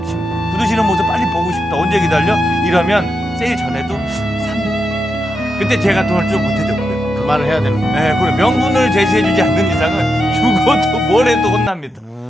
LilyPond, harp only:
\new Staff \with { instrumentName = "Harp" } { \time 4/4 \key a \lydian \tempo 4 = 62 <a,, b cis' e' b'>16 e,16 cis'16 gis'16 b'16 cis'16 b16 e,16 a,,16 b16 cis'16 gis'16 b'16 cis'16 b16 e,16 | cis,16 gis,16 cis'16 gis'16 cis''16 cis'16 b16 gis,16 cis,16 b16 cis'16 gis'16 cis''16 cis'16 b16 gis,16 | b,,16 fis,16 dis'16 gis'16 cis''16 dis'16 a16 fis,16 dis,16 ais,16 dis'16 bis'16 dis''16 dis'16 ais16 ais,16 | }